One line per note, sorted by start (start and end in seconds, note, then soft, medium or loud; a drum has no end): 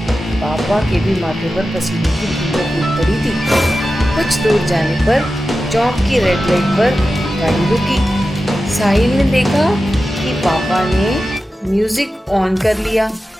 0.07 0.32 A1 medium
0.07 0.55 A2 medium
0.07 0.35 E3 loud
0.07 kick loud
0.07 snare loud
0.07 open hi-hat medium
0.11 0.32 A3 loud
0.33 0.56 A1 medium
0.33 0.57 E3 medium
0.33 0.58 A3 medium
0.33 kick medium
0.56 0.80 D2 medium
0.56 1.06 A2 medium
0.56 0.84 E3 medium
0.56 0.81 A3 medium
0.56 snare loud
0.56 open hi-hat medium
0.81 1.05 E2 medium
0.81 1.29 A3 medium
0.81 kick medium
0.85 1.33 E3 medium
0.95 kick medium
1.31 1.57 E3 medium
1.31 1.58 A3 medium
1.56 2.02 A2 medium
1.56 2.04 E3 medium
1.56 2.03 A3 loud
2.02 2.26 D2 medium
2.02 2.28 D3 medium
2.02 2.28 A3 loud
2.02 2.29 D4 loud
2.02 kick loud
2.02 crash loud
2.28 2.51 D2 medium
2.28 2.50 D3 medium
2.28 2.52 A3 medium
2.28 2.52 D4 medium
2.51 2.97 D2 medium
2.51 2.77 D3 loud
2.51 2.77 A3 loud
2.51 2.78 D4 loud
2.51 snare loud
2.51 open hi-hat medium
2.57 2.80 A5 medium
2.77 3.00 D3 medium
2.77 3.01 A3 medium
2.77 3.02 D4 loud
2.82 2.93 E5 medium
2.96 3.42 A5 medium
3.01 3.25 D2 medium
3.01 3.25 D3 loud
3.01 3.26 A3 loud
3.01 3.27 D4 loud
3.01 kick loud
3.01 open hi-hat medium
3.26 3.49 D2 medium
3.26 3.48 D3 medium
3.26 3.50 A3 medium
3.26 3.51 D4 loud
3.42 3.77 D6 medium
3.49 3.95 D2 medium
3.49 3.73 D3 medium
3.49 3.74 A3 loud
3.49 3.75 D4 loud
3.49 snare loud
3.49 open hi-hat medium
3.74 3.99 D3 medium
3.74 3.99 A3 medium
3.74 4.01 D4 loud
3.80 5.23 A5 medium
4.00 4.22 D2 loud
4.00 4.24 D3 loud
4.00 4.24 A3 loud
4.00 4.26 D4 loud
4.00 kick loud
4.00 open hi-hat medium
4.24 4.47 D2 medium
4.24 4.50 D3 medium
4.24 4.50 A3 medium
4.24 4.52 D4 medium
4.49 4.94 D2 medium
4.49 4.73 D3 loud
4.49 4.74 A3 loud
4.49 4.75 D4 loud
4.49 snare loud
4.49 open hi-hat medium
4.74 4.98 D3 medium
4.74 5.00 A3 medium
4.74 5.02 D4 medium
4.99 5.21 D2 medium
4.99 5.22 D3 loud
4.99 5.24 A3 loud
4.99 5.25 D4 loud
4.99 kick loud
4.99 open hi-hat medium
5.23 5.46 D2 medium
5.23 5.46 D3 loud
5.23 5.47 A3 medium
5.23 5.50 D4 medium
5.48 5.93 D2 medium
5.48 5.72 D3 loud
5.48 5.72 A3 medium
5.48 5.74 D4 loud
5.48 snare loud
5.48 open hi-hat medium
5.73 5.97 D3 medium
5.73 5.97 A3 loud
5.73 9.25 D4 medium
5.98 6.20 G1 loud
5.98 6.23 G2 medium
5.98 6.24 D3 loud
5.98 6.25 G3 loud
5.98 kick loud
5.98 crash loud
6.23 6.46 G1 medium
6.23 6.48 G2 medium
6.23 6.48 D3 medium
6.23 6.50 G3 medium
6.23 6.47 E5 medium
6.23 6.48 A5 loud
6.48 6.92 G1 loud
6.48 6.74 G2 loud
6.48 6.75 D3 loud
6.48 6.76 G3 loud
6.48 6.71 E5 medium
6.48 6.73 A5 medium
6.48 snare loud
6.48 open hi-hat medium
6.74 6.97 G2 medium
6.74 6.99 D3 medium
6.74 6.99 G3 loud
6.74 6.97 B4 medium
6.74 6.98 G5 medium
6.98 7.20 G1 medium
6.98 7.24 G2 loud
6.98 7.24 D3 loud
6.98 7.25 G3 loud
6.98 7.23 B4 medium
6.98 kick loud
6.98 open hi-hat medium
7.02 7.24 G5 medium
7.24 7.45 G1 medium
7.24 7.49 G2 medium
7.24 7.50 D3 medium
7.24 7.50 G3 loud
7.24 8.20 B4 loud
7.47 7.92 G1 medium
7.47 7.72 G2 medium
7.47 7.72 D3 loud
7.47 7.74 G3 loud
7.47 snare loud
7.47 open hi-hat medium
7.73 7.98 G2 loud
7.73 7.98 D3 medium
7.73 7.99 G3 loud
7.96 8.18 G1 loud
7.96 8.21 G2 loud
7.96 8.22 D3 medium
7.96 kick loud
7.96 open hi-hat medium
8.00 8.23 G3 loud
8.21 8.43 G1 medium
8.21 8.44 G2 medium
8.21 8.45 D3 medium
8.21 8.46 G3 medium
8.45 8.89 G1 medium
8.45 8.69 G2 loud
8.45 8.69 D3 loud
8.45 8.70 G3 loud
8.45 snare loud
8.45 open hi-hat medium
8.70 8.94 G2 medium
8.70 8.95 D3 medium
8.70 8.95 G3 medium
8.95 9.17 G1 medium
8.95 9.19 G2 loud
8.95 9.20 D3 medium
8.95 9.20 G3 loud
8.95 kick loud
8.95 open hi-hat medium
9.20 9.42 G1 medium
9.20 9.45 G2 medium
9.20 9.46 D3 medium
9.20 9.46 G3 loud
9.20 kick medium
9.44 9.87 E2 medium
9.44 9.69 G2 medium
9.44 9.70 D3 loud
9.44 9.70 G3 loud
9.44 snare loud
9.44 open hi-hat medium
9.71 9.93 G2 medium
9.71 9.93 D3 loud
9.71 9.94 G3 loud
9.93 10.15 D2 medium
9.93 10.18 D3 loud
9.93 10.19 A3 loud
9.93 10.19 D4 loud
9.93 kick loud
9.93 crash loud
10.18 10.40 D2 medium
10.18 10.41 D3 medium
10.18 10.43 A3 medium
10.18 10.44 D4 medium
10.42 10.87 D2 medium
10.42 10.67 D3 loud
10.42 10.68 A3 loud
10.42 10.68 D4 loud
10.42 snare loud
10.42 open hi-hat medium
10.49 10.70 A5 loud
10.67 10.91 D3 medium
10.67 10.91 A3 loud
10.67 10.93 D4 loud
10.67 10.81 E5 medium
10.83 11.30 A5 medium
10.91 11.14 D2 medium
10.91 11.17 D3 loud
10.91 11.18 A3 loud
10.91 11.20 D4 loud
10.91 kick loud
10.91 open hi-hat medium
11.17 11.39 D2 medium
11.17 11.40 D3 medium
11.17 11.41 A3 medium
11.17 11.41 D4 loud
11.32 11.41 D6 medium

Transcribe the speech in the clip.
पापा के भी माथे पर पसीने की बूंदें फूट पड़ी थी। कुछ दूर जाने पर चौक की रेड लाइट पर गाड़ी रुकी। साहिल ने देखा कि पापा ने म्यूज़िक ऑन कर लिया